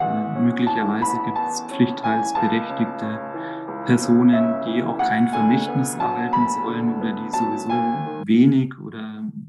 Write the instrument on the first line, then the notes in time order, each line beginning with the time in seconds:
upright piano
Already playing: A1 E5
0.00 E2 F#5
0.35 C#4
0.67 E3 A5
1.02 A1 B5
1.35 E2 A5
1.71 C#4
2.03 E3 G#5
2.35 C#2 A5
2.70 C#3
3.02 C#4
3.34 E3
3.68 C#2
4.02 C#3
4.33 C#4 E5
4.67 E3
4.99 D2 F#5
5.33 D3 G#5
5.68 B3
6.00 F#3 A5
6.33 D2 B5
6.67 D3
7.01 B3
7.34 F#3 A5
7.70 D#2 G#5
8.06 D#3